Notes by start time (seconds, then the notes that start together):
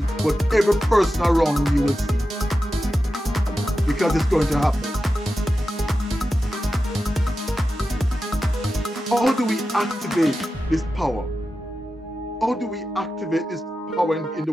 Already playing: G#3 D#4
0.08 G#3 A#4, closed hi-hat, cabasa
0.19 G#2 G#3 A#3, open hi-hat
0.29 G#1 G#3, closed hi-hat, cabasa, high woodblock
0.40 G#3 G4 A#4, kick, closed hi-hat, cabasa
0.51 G#1 B3 D#4, clap, closed hi-hat, cabasa, high woodblock
0.61 G#3 D#4, open hi-hat
0.72 G#1 G#3 A#4, closed hi-hat, cabasa
0.82 A#3 D#4, kick, clap, closed hi-hat, cabasa, high woodblock
0.93 G#3 D#4, closed hi-hat, cabasa
1.03 G#1 G#3 G4, open hi-hat, high woodblock
1.14 G#1 B3 D#4, closed hi-hat, cabasa
1.25 A#3, kick, closed hi-hat, cabasa
1.35 G#1 B3 D#4, closed hi-hat, cabasa, high woodblock
1.46 G#3 G#4, open hi-hat
1.56 G#1 G#3 D#4, closed hi-hat, cabasa, high woodblock
1.67 A#3 D#4, kick, clap, closed hi-hat, cabasa
1.77 G#3 B4, closed hi-hat, cabasa
1.88 G#2 A#3 D#4, open hi-hat, high woodblock
1.98 G#1 G#3 D#4, closed hi-hat, cabasa
2.09 G#3 G#4, kick, closed hi-hat, cabasa, high woodblock
2.19 G#1 G#3 B3, closed hi-hat, cabasa
2.30 G#3, open hi-hat
2.40 G#1 G#3 G#4, closed hi-hat, cabasa, high woodblock
2.51 G#3 A#3, kick, clap, closed hi-hat, cabasa
2.62 G#3, closed hi-hat, cabasa, high woodblock
2.72 G#1 G#3 E4, open hi-hat
2.83 G#1 G#3 B3, closed hi-hat, cabasa
2.93 A#3, kick, closed hi-hat, cabasa, high woodblock
3.04 G#1 G#3 B3, closed hi-hat, cabasa
3.15 A#3 G4, clap, open hi-hat, high woodblock
3.25 G#1 G#3 A#3, closed hi-hat, cabasa
3.36 G#3, kick, clap, closed hi-hat, cabasa
3.46 G3 D#4, closed hi-hat, zap, cabasa, high woodblock
3.57 G#2 G#3 A#3, open hi-hat
3.67 G#1 G#3, closed hi-hat, cabasa, high woodblock
3.78 G#3 D#4 G4, kick, closed hi-hat, ride, cabasa
3.89 G#1 G#3 B3, clap, closed hi-hat, cabasa, high woodblock
3.99 G#3, open hi-hat
4.10 G#1 G#3 G4, closed hi-hat, cabasa, high woodblock
4.20 G#3 A#3, kick, clap, closed hi-hat, ride, cabasa
4.31 G#3, closed hi-hat, cabasa
4.41 G#1 G#3 D#4, open hi-hat, high woodblock
4.52 G#1 G#3 B3, closed hi-hat, cabasa
4.62 A#3, kick, closed hi-hat, ride, cabasa, high woodblock
4.73 G#1 G#3 B3, closed hi-hat, cabasa
4.84 G#3 D#4, open hi-hat
4.94 G#1 G#3, closed hi-hat, cabasa, high woodblock
5.04 G#3 A#3, kick, clap, closed hi-hat, ride, cabasa
5.15 G#3 G#4, closed hi-hat, cabasa, high woodblock
5.26 G#2 G#3 A#3, open hi-hat
5.36 G#1 G#3, closed hi-hat, cabasa
5.47 G#3 G#4, kick, closed hi-hat, ride, cabasa, high woodblock
5.58 G#1 G#3 B3, closed hi-hat, cabasa
5.68 G#3, open hi-hat, high woodblock
5.79 G#1 G#3 G#4, closed hi-hat, cabasa
5.89 G#3 A#3, kick, clap, closed hi-hat, ride, cabasa
6.00 G#3, closed hi-hat, cabasa, high woodblock
6.10 G#1 G#3 E4, open hi-hat
6.21 G#1 G#3 B3, closed hi-hat, cabasa, high woodblock
6.31 A#3, kick, closed hi-hat, ride, cabasa
6.42 G#1 G#3 B3, closed hi-hat, cabasa
6.53 G#3 G4, clap, open hi-hat, high woodblock
6.63 G#1 G#3, closed hi-hat, cabasa
6.74 G#3 A#3, kick, clap, closed hi-hat, ride, cabasa, high woodblock
6.84 G#3 A#4, closed hi-hat, cabasa
6.95 G#2 G#3 A#3, open hi-hat
7.06 G#1 G#3, closed hi-hat, cabasa, high woodblock
7.16 G#3 G#4 A#4, kick, closed hi-hat, ride, cabasa
7.27 G#1 B3 D#4, clap, closed hi-hat, cabasa, high woodblock
7.37 G#3 D#4, open hi-hat
7.48 G#1 G#3 A#4, closed hi-hat, cabasa
7.58 A#3 D#4, kick, clap, closed hi-hat, ride, cabasa, high woodblock
7.69 G#3 D#4, closed hi-hat, cabasa
7.79 G#1 G#3 G4, open hi-hat, high woodblock
7.90 G#1 B3 D#4, closed hi-hat, cabasa
8.01 A#3, kick, closed hi-hat, ride, cabasa
8.11 G#1 B3 D#4, closed hi-hat, cabasa, high woodblock
8.22 G#3 G#4, open hi-hat
8.32 G#1 G#3 D#4, closed hi-hat, cabasa, high woodblock
8.42 A#3 D#4, kick, clap, closed hi-hat, ride, cabasa
8.53 G#3 B4, closed hi-hat, cabasa
8.64 G#2 A#3 D#4, open hi-hat, high woodblock
8.74 G#1 G#3 D#4, closed hi-hat, cabasa
8.85 G#3 G#4, closed hi-hat, ride, cabasa, high woodblock
8.96 G#3 B3, clap, closed hi-hat, cabasa
9.06 G#3, open hi-hat
9.17 G#3 G#4, closed hi-hat, cabasa, high woodblock
9.27 G#3 A#3, clap, closed hi-hat, ride, cabasa
9.37 G#3, open hi-hat, cabasa, high woodblock
9.48 G#3 E4, open hi-hat
9.58 G#3 B3, closed hi-hat, cabasa
9.70 A#3, closed hi-hat, ride, cabasa, high woodblock
9.80 G#3 B3, closed hi-hat, cabasa
9.91 G3 B4, clap, open hi-hat, high woodblock
10.01 G#3 A#3, closed hi-hat, cabasa
10.12 G#3 A#3, snare, clap, closed hi-hat, ride, cabasa
10.22 B3 D#5, snare, closed hi-hat, cabasa, high woodblock
10.33 G#3 B3, open hi-hat
10.40 G#3 B3, snare, closed hi-hat, cabasa, high woodblock
10.54 G#3 D#4, impact
10.66 G#4
11.01 G#5
11.17 D#5
13.92 A#4 G5, riser
14.03 D#4
14.13 D#4
14.24 A#4
14.34 D#4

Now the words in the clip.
it, but every person around you will see it. Because it's going to happen. How do we activate this power? How do we activate this power in, in the